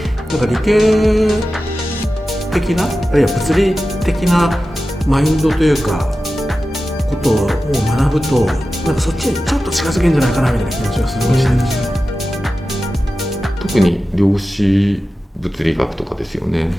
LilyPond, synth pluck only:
\new Staff \with { instrumentName = "Synth pluck" } { \time 4/4 \key g \minor \tempo 4 = 121 r16 g'16 bes'16 r16 g'16 bes'16 r16 g'16 bes'16 r16 g'16 bes'16 r16 g'16 bes'16 r16 | r16 g'16 bes'16 r16 g'16 bes'16 r16 g'16 bes'16 r16 g'16 bes'16 r16 g'16 bes'16 r16 | g'16 bes'16 r16 g'16 bes'16 r16 g'16 bes'16 r16 g'16 bes'16 r16 g'16 bes'16 r16 g'16 | a'16 r16 g'16 a'16 r16 g'16 a'16 r16 g'16 a'16 r16 g'16 a'16 r16 g'16 a'16 |
r16 g'16 bes'16 r16 g'16 bes'16 r16 g'16 bes'16 r16 g'16 bes'16 r16 g'16 bes'16 r16 | r16 g'16 bes'16 r16 g'16 bes'16 r16 g'16 bes'16 r16 g'16 bes'16 r16 g'16 bes'16 r16 | g'16 bes'16 r16 g'16 bes'16 r16 g'16 bes'16 r16 g'16 bes'16 r16 g'16 bes'16 r16 g'16 | }